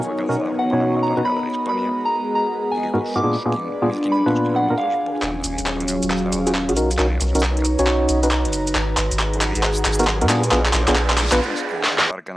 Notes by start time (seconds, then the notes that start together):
Already playing: F#3 B3 D#4 F#4 A#4 C#5 D#5 F5 G#5 A#5
0.15 shaker
0.29 B2 C#4 D#4 F#4 A#4, shaker
0.37 shaker
0.59 F#5
0.73 B2 C#4 D#4 F#4 C#5
0.81 shaker
1.03 A#5
1.17 B2 C#4 D#4 F#4 B4
1.25 B5
1.47 shaker
1.61 shaker
1.69 G#3 B4 B5
1.78 G#4
1.91 shaker
2.05 A#5
2.13 F#5, shaker
2.35 A#5, shaker
2.49 shaker
2.57 shaker
2.72 G#5
2.79 shaker
2.94 G#2 B3 D#4 F#4 A#4, shaker
3.01 shaker
3.16 G#2 B3 D#4 F#4 A#4 D6
3.23 A#2 B3 D4 F4 G#4 D5, shaker
3.38 shaker
3.45 A#2 B3 D4 F4 G#4, shaker
3.68 shaker
3.81 A#2 B3 D4 F4 G#4 G#5, shaker
3.90 shaker
4.12 B5, shaker
4.26 A#2 B3 D4 F4 B4, shaker
4.34 shaker
4.56 F#5, shaker
4.70 A#2 B3 D4 F4 A#4, shaker
4.78 F5, shaker
5.00 shaker
5.14 shaker
5.22 D#1 C#4 F4 F#4 G#4 C#5, clap, shaker
5.35 F#3
5.44 D#1, closed hi-hat, shaker
5.58 D#1 F5, closed hi-hat, shaker
5.66 clap, shaker
5.80 closed hi-hat
5.88 closed hi-hat, shaker
6.02 D#1, closed hi-hat, shaker
6.10 clap, shaker
6.32 D#1, closed hi-hat, shaker
6.47 C#4 F4 F#4 G#4, closed hi-hat, shaker
6.54 clap, shaker
6.69 B1 C#4 F4 F#4 G#4, closed hi-hat
6.76 C#4 D#4 F#4 A#4 B4 A#5, closed hi-hat, shaker
6.87 C#5, closed hi-hat, shaker
6.98 B1 C#4 D#4 F#4 A#4, clap, shaker
7.04 D#4
7.14 A#5
7.21 B1, closed hi-hat, shaker
7.35 B1 C#4 D#4 F#4 A#4, closed hi-hat, shaker
7.43 clap, shaker
7.57 closed hi-hat
7.65 closed hi-hat, shaker
7.79 B1 C#4 D#4 F#4 C#5, closed hi-hat, shaker
7.87 clap, shaker
8.09 B1, closed hi-hat, shaker
8.23 C#4 D#4 F#4 B4, closed hi-hat, shaker
8.31 clap, shaker
8.45 F#1, closed hi-hat
8.53 closed hi-hat, shaker
8.67 closed hi-hat, shaker
8.75 G#1 D#4 B4, clap, shaker
8.97 G#1 G#4, clap, closed hi-hat, shaker
9.11 G#1, closed hi-hat, shaker
9.19 F#5, clap, shaker
9.33 closed hi-hat
9.41 clap, closed hi-hat, shaker
9.55 G#1, closed hi-hat, shaker
9.63 clap, shaker
9.85 G#1, clap, closed hi-hat, shaker
9.99 B3 D#4 F#4 A#4, closed hi-hat, shaker
10.07 clap, shaker
10.21 A#2 B3 D#4 F#4 A#4, closed hi-hat
10.29 B3 D4 F4 G#4, clap, closed hi-hat, shaker
10.44 D5, closed hi-hat, shaker
10.51 A#1 B3 D4 F4 G#4, clap, noise sweep, shaker
10.66 clap
10.73 A#1, clap, closed hi-hat, shaker
10.88 A#1 B3 D4 F4 G#4, clap, closed hi-hat, shaker
10.96 clap, shaker
11.10 clap, closed hi-hat
11.18 clap, closed hi-hat, shaker
11.32 A#1 B3 D4 F4 B4, clap, closed hi-hat, shaker
11.84 snare
11.98 snare